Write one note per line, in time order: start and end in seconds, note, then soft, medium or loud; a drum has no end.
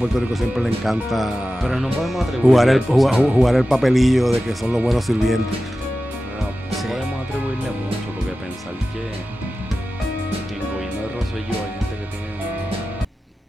0.00 0.11 D#3 medium
0.00 0.10 F#3 medium
0.00 0.11 D#4 medium
0.00 0.12 F#4 medium
0.00 0.12 A#4 medium
0.10 0.55 F#1 medium
0.10 2.17 C#3 soft
0.10 0.70 F#3 medium
0.10 2.17 F#3 soft
0.10 0.70 C#4 medium
0.10 0.72 F#4 medium
0.10 0.72 A#4 medium
0.10 kick loud
0.10 closed hi-hat medium
0.40 0.98 B3 medium
0.40 1.02 B4 medium
0.40 kick medium
0.40 closed hi-hat medium
0.57 0.98 F#1 medium
0.71 1.30 F#3 medium
0.71 1.30 C#4 medium
0.71 1.32 F#4 medium
0.71 1.33 A#4 medium
0.71 snare medium
0.71 closed hi-hat medium
1.00 1.57 C#2 medium
1.00 1.58 A#3 medium
1.00 1.57 A#4 medium
1.00 closed hi-hat medium
1.30 1.61 F#3 medium
1.30 1.61 C#4 medium
1.30 1.61 F#4 medium
1.30 1.59 A#4 medium
1.30 closed hi-hat medium
1.60 2.17 F#1 medium
1.60 1.90 C#4 soft
1.60 1.91 F#4 soft
1.60 1.91 A#4 medium
1.60 kick medium
1.60 closed hi-hat medium
1.89 2.21 F#3 medium
1.89 2.21 C#4 medium
1.89 2.19 C#4 medium
1.89 2.21 F#4 medium
1.89 2.19 A#4 medium
1.89 2.18 C#5 medium
1.89 snare loud
1.89 closed hi-hat medium
2.20 2.49 F#1 medium
2.20 2.62 D#3 soft
2.20 2.63 F#3 soft
2.20 2.63 A#3 medium
2.20 2.49 C#4 medium
2.20 2.50 D#4 soft
2.20 2.51 F#4 soft
2.20 2.51 A#4 soft
2.20 2.48 C#5 medium
2.20 kick medium
2.20 snare soft
2.20 closed hi-hat medium
2.50 2.95 F#1 loud
2.50 3.10 F#3 medium
2.50 3.10 D#4 medium
2.50 3.68 D#4 medium
2.50 3.12 F#4 medium
2.50 3.12 A#4 medium
2.50 3.66 D#5 medium
2.50 closed hi-hat medium
2.81 closed hi-hat medium
2.98 3.38 F#1 medium
2.98 closed hi-hat soft
3.11 3.38 D#3 soft
3.11 3.70 F#3 medium
3.11 3.38 F#3 soft
3.11 3.38 A#3 soft
3.11 3.70 D#4 medium
3.11 3.72 F#4 medium
3.11 3.73 A#4 medium
3.11 snare medium
3.11 closed hi-hat medium
3.41 3.97 A#1 medium
3.41 kick medium
3.41 closed hi-hat medium
3.70 4.01 F#3 medium
3.70 4.01 D#4 medium
3.70 4.01 F#4 medium
3.70 4.00 A#4 medium
3.70 closed hi-hat medium
4.01 4.57 F#1 medium
4.01 4.30 D#4 soft
4.01 4.31 F#4 medium
4.01 4.31 A#4 soft
4.01 kick medium
4.01 closed hi-hat soft
4.30 4.61 F#3 medium
4.30 4.61 D#4 medium
4.30 4.61 F#4 medium
4.30 4.59 A#4 medium
4.30 snare loud
4.30 closed hi-hat medium
4.48 closed hi-hat soft
4.60 4.89 E1 medium
4.60 4.91 D#4 soft
4.60 4.91 F#4 soft
4.60 4.91 A#4 soft
4.60 closed hi-hat medium
4.91 5.35 F#1 medium
4.91 5.49 F#3 medium
4.91 5.50 C#4 medium
4.91 5.51 F#4 medium
4.91 5.52 A#4 medium
4.91 kick loud
4.91 closed hi-hat medium
5.20 6.07 C#3 medium
5.20 6.08 F#3 soft
5.20 6.08 A#3 medium
5.20 5.78 D#4 medium
5.20 5.83 D#5 loud
5.20 kick medium
5.20 closed hi-hat medium
5.38 5.78 F#1 medium
5.51 6.09 F#3 medium
5.51 6.10 C#4 medium
5.51 6.11 F#4 medium
5.51 6.12 A#4 medium
5.51 snare medium
5.51 closed hi-hat medium
5.81 6.37 C#2 medium
5.81 6.38 C#4 medium
5.81 6.37 C#5 medium
5.81 closed hi-hat medium
6.10 6.38 C#3 soft
6.10 6.41 F#3 medium
6.10 6.38 F#3 soft
6.10 6.39 A#3 soft
6.10 6.41 C#4 medium
6.10 6.41 F#4 medium
6.10 6.39 A#4 medium
6.10 closed hi-hat medium
6.40 6.97 F#1 medium
6.40 6.70 C#4 soft
6.40 6.71 F#4 soft
6.40 6.71 A#4 medium
6.40 kick medium
6.40 closed hi-hat medium
6.70 7.01 F#3 medium
6.70 7.01 C#4 medium
6.70 7.01 F#4 medium
6.70 7.00 F#4 medium
6.70 6.99 A#4 medium
6.70 6.99 F#5 medium
6.70 snare loud
6.70 closed hi-hat medium
7.00 7.29 F#1 medium
7.00 7.32 C#4 soft
7.00 7.30 F#4 medium
7.00 7.32 F#4 soft
7.00 7.31 A#4 soft
7.00 7.32 F#5 medium
7.00 closed hi-hat medium
7.31 7.75 G#1 medium
7.31 7.89 G#2 medium
7.31 7.90 D#3 medium
7.31 7.91 G#3 medium
7.31 7.91 B3 medium
7.31 7.91 D#4 medium
7.31 8.48 G#4 medium
7.31 7.92 B4 medium
7.31 8.47 G#5 medium
7.31 closed hi-hat medium
7.61 9.67 D#3 soft
7.61 9.67 G#3 soft
7.61 9.67 B3 medium
7.61 closed hi-hat medium
7.78 8.23 G#1 medium
7.91 8.51 G#2 medium
7.91 8.51 D#3 medium
7.91 8.49 G#3 medium
7.91 8.51 B3 medium
7.91 8.51 D#4 medium
7.91 8.52 B4 medium
7.91 snare loud
7.91 closed hi-hat medium
8.21 8.77 D#2 medium
8.21 kick medium
8.21 closed hi-hat medium
8.50 8.81 G#3 medium
8.50 8.81 B3 medium
8.50 8.80 D#4 medium
8.50 8.79 B4 medium
8.50 closed hi-hat medium
8.80 9.41 G#1 medium
8.80 9.10 G#3 soft
8.80 9.11 B3 soft
8.80 9.11 D#4 soft
8.80 9.11 B4 medium
8.80 kick medium
8.80 closed hi-hat medium
9.10 9.41 G#2 medium
9.10 9.41 D#3 medium
9.10 9.41 G#3 medium
9.10 9.41 B3 medium
9.10 9.40 D#4 medium
9.10 9.39 B4 medium
9.10 snare medium
9.29 high tom medium
9.40 9.69 E1 medium
9.40 9.70 G#3 soft
9.40 9.71 B3 soft
9.40 9.71 D#4 soft
9.40 9.70 B4 soft
9.40 mid tom medium
9.58 floor tom medium
9.71 10.15 F#1 loud
9.71 10.12 C#3 medium
9.71 10.30 F#3 medium
9.71 10.13 F#3 soft
9.71 10.13 A#3 medium
9.71 10.31 C#4 medium
9.71 10.32 F#4 medium
9.71 10.33 A#4 medium
9.71 kick loud
9.71 closed hi-hat medium
10.00 10.58 D#4 medium
10.00 10.62 D#5 loud
10.00 kick medium
10.00 closed hi-hat medium
10.18 10.58 F#1 medium
10.18 closed hi-hat soft
10.31 10.90 F#3 medium
10.31 10.91 C#4 medium
10.31 10.92 F#4 medium
10.31 10.93 A#4 medium
10.31 snare loud
10.31 closed hi-hat medium
10.60 11.17 C#2 medium
10.60 10.88 C#3 soft
10.60 10.88 F#3 soft
10.60 10.89 A#3 soft
10.60 11.18 C#4 medium
10.60 11.17 C#5 loud
10.60 closed hi-hat medium
10.91 11.21 F#3 medium
10.91 11.21 C#4 medium
10.91 11.21 F#4 medium
10.91 11.19 A#4 medium
10.91 closed hi-hat medium
11.21 11.77 F#1 medium
11.21 11.50 C#4 soft
11.21 11.51 F#4 soft
11.21 11.51 A#4 medium
11.21 kick medium
11.21 closed hi-hat medium
11.50 11.81 F#3 medium
11.50 11.81 C#4 medium
11.50 11.80 F#4 medium
11.50 11.59 F#4 medium
11.50 11.79 A#4 medium
11.50 11.57 F#5 medium
11.50 snare loud
11.50 closed hi-hat medium
11.80 12.09 F#1 medium
11.80 12.10 D#4 soft
11.80 12.11 F#4 soft
11.80 11.89 F#4 medium
11.80 12.10 A#4 soft
11.80 11.87 F#5 medium
11.80 kick medium
11.80 snare soft
11.80 closed hi-hat medium
12.10 12.54 F#1 loud
12.10 12.70 F#3 medium
12.10 12.70 D#4 medium
12.10 12.71 F#4 medium
12.10 12.72 A#4 medium
12.10 closed hi-hat medium
12.40 12.97 E3 medium
12.40 13.02 E5 medium
12.40 closed hi-hat medium
12.58 12.98 F#1 medium
12.58 closed hi-hat soft
12.70 13.05 A#2 soft
12.70 13.05 F#3 medium
12.70 13.05 F#3 soft
12.70 13.05 A#3 medium
12.70 13.05 D#4 medium
12.70 13.05 F#4 medium
12.70 13.05 A#4 medium
12.70 snare loud
12.70 closed hi-hat medium
13.00 13.05 A#1 medium
13.00 13.05 D#5 medium
13.00 kick medium
13.00 closed hi-hat medium